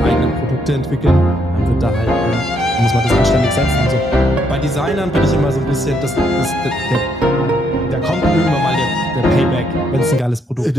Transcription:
<<
  \new Staff \with { instrumentName = "Violin" } { \time 4/4 \key f \minor \tempo 4 = 118 bes'8 r2. c''16 des''16 | des''8 f''8 g''8 g''8 f''16 e''8 d''16 f''8 c''8~ | c''8 r2. e''16 f''16 | f''8 aes''8 bes''8 r2 ees''16 f''16 |
f''8 aes''8 bes''8 r2 bes'16 c''16 | }
  \new Staff \with { instrumentName = "Hollow-body jazz guitar" } { \time 4/4 \key f \minor r1 | r1 | r8 des''16 c''16 bes'8 aes'8 g'4~ g'16 r8. | r4. c''8 bes'8 bes'8. r8. |
r1 | }
  \new Staff \with { instrumentName = "String section" } { \time 4/4 \key f \minor <g ees' f'>8 r4. <aes c' f'>8 r8 <aes c' f'>8 r8 | <bes des' f'>8 r4. <b f' g'>8 r8 <b f' g'>8 r8 | <c' e' g'>8 r4. <c' e' g'>8 r8 <c' e' g'>8 r8 | <c' f' aes'>8 r4. <c' des' bes'>8 r8 <c' des' bes'>8 r8 |
<aes ees' f'>8 r4. <des' ees' f'>8 r8 <des' ees' f'>8 r8 | }
  \new Staff \with { instrumentName = "Grand piano" } { \clef bass \time 4/4 \key f \minor <ees, ees f bes ees' g'>8 r4. <f, f aes c' aes'>8 r8 <c, c>8 r8 | <f, f bes des' aes'>8 r4. <g,, g, f b d' g'>8 r8 <d, d>8 r8 | <c, c e g c' g'>8 r4. <g,, g, e g c' g'>8 r8 <c, c>8 r8 | <f, f aes c' aes'>8 r4. <bes,, bes, des bes c' f'>8 r8 <f,, f,>8 r8 |
<f, ees f aes c' f'>8 r4. <f, ees f aes des' f'>8 r8 <f, f>8 r8 | }
  \new Staff \with { instrumentName = "Upright bass" } { \clef bass \time 4/4 \key f \minor ees,8 r4. f,8 r8 c,8 r8 | f,8 r4. g,,8 r8 d,8 r8 | c,8 r4. g,,8 r8 c,8 r8 | f,8 r4. bes,,8 r8 f,,8 r8 |
f,8 r4. f,8 r8 f,8 r8 | }
>>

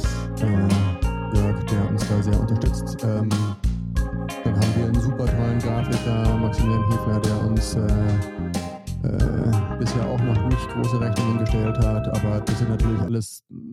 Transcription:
<<
  \new Staff \with { instrumentName = "Clean electric guitar" } { \time 4/4 \key f \minor \tempo 4 = 92 r8 ees'16 f'16 aes'8 bes'8 bes'2~ | bes'4 r2. | r8 ees'16 f'16 aes'8 bes'8 c''2~ | c''4 r2 f'16 aes'16 f'16 bes'16 |
c''16 bes'16 c''16 e''16 c''16 e''16 r16 e''16 e''8 r4. | }
  \new Staff \with { instrumentName = "Horn section" } { \time 4/4 \key f \minor r1 | r1 | <aes ees' f'>4 r2 r8 <aes ees' f'>16 r16 | <aes ees' f'>4 r2 r8 <aes ees' f'>16 r16 |
<bes c' e'>4 r2 r8 <bes c' e'>16 r16 | }
  \new Staff \with { instrumentName = "Tonewheel organ" } { \time 4/4 \key f \minor <c' des' aes'>8. <c' des' aes'>4.~ <c' des' aes'>16 <c' des' aes'>8 <c' des' aes'>4~ | <c' des' aes'>4 r4 <c' des' aes'>8. <c' des' aes'>8. <c' des' aes'>8 | <aes ees' g'>8. <aes ees' g''>4.~ <aes ees' g''>16 <aes ees' g'>8 <aes ees' g'>4~ | <aes ees' g'>4 r4 <aes ees' g'>8. <aes ees' aes'>8. <aes ees' g'>8 |
<bes e' g'>8. <bes e' g'>4.~ <bes e' g'>16 <bes e' g'>8 <bes e' g'>4 | }
  \new Staff \with { instrumentName = "Clean electric guitar" } { \time 4/4 \key f \minor <bes, aes des' f'>8 r8 <bes, aes des' f'>8 r4 <aes des' f'>8 <bes, aes des' f'>8 r8 | r4 <bes, aes des' f'>8 r4 <aes des' f'>8 <bes, aes des' f'>8 r8 | <f, ees aes c'>8 r8 <f, ees aes c'>8 <ees aes c'>8 r8 <ees aes c'>8 <f, ees aes c'>8 r8 | r4 <f, ees aes c'>8 r4 <ees aes c'>8 <f, ees aes c'>8 r8 |
<c bes e' g'>8 r8 <c bes e' g'>8 <bes e' g'>8 r8 <bes e' g'>8 <c bes e' g'>8 r8 | }
  \new Staff \with { instrumentName = "Fingered electric bass" } { \clef bass \time 4/4 \key f \minor bes,,8. f,8. bes,,8 r16 bes,,8. bes,,8 r16 bes,16 | bes,,8 r16 bes,8 r16 bes,,8. bes,,16 r16 f,8. bes,8 | f,,8. c,8. f,,8 r16 f,,8. f,,8 r16 f,16 | f,,8 r16 f,8 r16 f,,8. f,,16 r16 c,8. b,,8 |
c,8. g,8. c,8 r16 c,8. c,8 r16 f,16 | }
  \new DrumStaff \with { instrumentName = "Drums" } \drummode { \time 4/4 <hh bd>8 hh8 <hh sn tamb>8 <hh bd>8 <hh bd>8 hh8 <hh sn tamb>8 <hh bd>8 | <hh bd>8 hh8 <hh sn tamb>8 <hh bd sn>8 <hh bd>8 hh8 <hh sn tamb>8 <hh bd>8 | <hh bd>8 hh8 <hh sn tamb>8 <hh bd>8 <hh bd>8 hh8 <hh sn tamb>8 <hh bd>8 | <hh bd>16 sn16 hh8 <hh sn tamb>8 hh8 <hh bd>8 hh8 sn16 tommh16 toml16 tomfh16 |
<hh bd>8 hh8 <hh sn tamb>8 <hh bd>8 <hh bd>8 hh8 <hh sn tamb>8 <hh bd>8 | }
>>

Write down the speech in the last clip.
äh, Jörg, der uns da sehr unterstützt. Ähm, dann haben wir einen super tollen Grafiker, Maximilian Hefner, der uns äh, äh, bisher auch noch nicht große Rechnungen gestellt hat. Aber das sind natürlich alles,